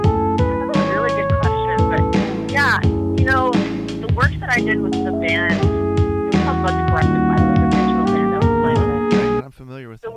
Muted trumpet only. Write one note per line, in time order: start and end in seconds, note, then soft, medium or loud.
0.05 0.38 A4 medium
0.39 0.71 B4 medium
0.69 1.44 C#5 loud
0.69 0.75 D#5 medium
1.45 2.45 A4 medium
5.59 5.66 G4 medium
5.65 6.33 G#4 medium
6.34 8.07 F#4 medium
8.05 8.42 G4 medium
8.41 8.77 A#4 loud
8.76 9.41 G#4 loud